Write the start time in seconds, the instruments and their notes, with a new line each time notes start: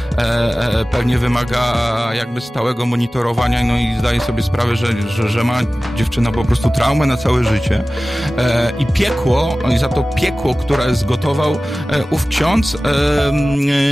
Already playing: 808-style bass B1
0.11 808-style bass A1, ambient pad C#3 A3 G#4 B4, synth texture B3 G#4 C#5, kick, closed hi-hat
0.32 closed hi-hat
0.52 closed hi-hat
0.72 808-style bass A1, kick, closed hi-hat
0.93 clap, closed hi-hat
1.13 808-style bass A1, kick, closed hi-hat
1.20 closed hi-hat
1.27 closed hi-hat
1.34 closed hi-hat
1.41 closed hi-hat
1.48 closed hi-hat
1.54 closed hi-hat
1.75 kick, snare
3.38 808-style bass B1, ambient pad B2 A3 D4 B4, synth texture A3 D4 C#6, kalimba F#5, kick, closed hi-hat, impact
3.59 closed hi-hat
3.99 808-style bass B1, kick, closed hi-hat
4.10 closed hi-hat
4.19 kalimba D5, clap, closed hi-hat
4.40 808-style bass F#2, kick
4.61 closed hi-hat
4.71 cross-stick
4.81 closed hi-hat
4.91 closed hi-hat
5.02 closed hi-hat
5.22 closed hi-hat
5.63 808-style bass B1, kick, closed hi-hat
5.73 closed hi-hat
5.83 clap, closed hi-hat
6.03 808-style bass A1, kick
6.24 closed hi-hat
6.34 808-style bass D2, cross-stick
6.44 808-style bass B1, kick, closed hi-hat
6.54 closed hi-hat
6.64 808-style bass C#2, ambient pad G#3 E4, synth texture B3 E4, kalimba E5, kick, closed hi-hat
6.85 closed hi-hat
7.26 808-style bass C#2, kick, closed hi-hat
7.36 closed hi-hat
7.46 kalimba C#5, clap, closed hi-hat
7.66 808-style bass C#2, kick
7.87 closed hi-hat
7.97 cross-stick
8.07 closed hi-hat
8.18 closed hi-hat
8.28 closed hi-hat
8.48 closed hi-hat
8.89 808-style bass C#2, kick, open hi-hat
9.10 kalimba B4, clap, closed hi-hat
9.30 808-style bass C#2, kick
9.50 closed hi-hat
9.60 cross-stick
9.70 808-style bass C#2, kalimba E5, kick, closed hi-hat
9.78 closed hi-hat
9.84 closed hi-hat
9.91 808-style bass B1, ambient pad A3 D4, synth texture A3 D4 C#6, kalimba F#5, kick, closed hi-hat
10.12 closed hi-hat
10.52 808-style bass B1, kick, closed hi-hat
10.63 closed hi-hat
10.72 kalimba D5, clap, closed hi-hat
10.93 808-style bass F#2, kick
11.14 closed hi-hat
11.24 cross-stick
11.34 closed hi-hat
11.44 closed hi-hat
11.54 closed hi-hat
11.75 closed hi-hat
12.15 808-style bass B1, kick, closed hi-hat
12.26 closed hi-hat
12.36 clap, closed hi-hat
12.56 808-style bass A1, kick
12.77 closed hi-hat
12.87 808-style bass D2, cross-stick
12.97 808-style bass B1, kick, closed hi-hat
13.08 closed hi-hat
13.18 808-style bass A1, synth texture B3 G#4, kalimba E5, kick, closed hi-hat
13.38 closed hi-hat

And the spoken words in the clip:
e, pewnie wymaga jakby stałego monitorowania, no i zdaje sobie sprawę, że, że, że ma dziewczyna po prostu traumę na całe życie. E, i piekło, i za to piekło, które zgotował e, ów ksiądz, e, e,